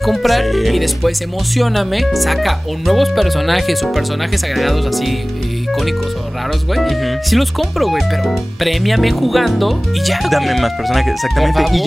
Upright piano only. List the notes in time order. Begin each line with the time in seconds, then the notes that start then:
0.65 G3 B3 C#4 A4
2.12 F#3 B3 D#4 G#4
3.82 G#3 B3 F#4 A#4
4.56 G#3 B3 F#4 A#4
4.92 G#3 B3 F#4 G#4
6.76 B3 D#4 E4 C#5
8.24 G#3 B3 F#4 A#4
8.97 F3 B3 D#4 A#4
9.33 F3 B3 D#4 A#4